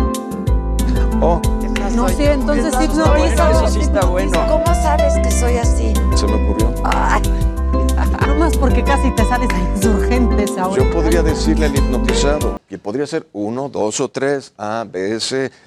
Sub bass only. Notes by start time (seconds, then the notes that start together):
0.47 A1
1.44 E1
1.76 E1
2.41 E1
2.73 E1
3.05 C2
4.02 G1
4.66 C2
5.63 C2
6.60 G1
6.92 G1
7.57 C2
8.21 B1
9.18 G1
9.83 B1
10.80 A1
11.76 G1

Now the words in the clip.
O Esa No, sí, yo, entonces hipnotiza, yo. bueno, eso sí está hipnotiza. bueno. ¿Cómo sabes que soy así? se me ocurrió. Ay, No más porque casi te sales a insurgentes ahora. Yo podría decirle al hipnotizado que podría ser uno, dos o tres, A, B, C,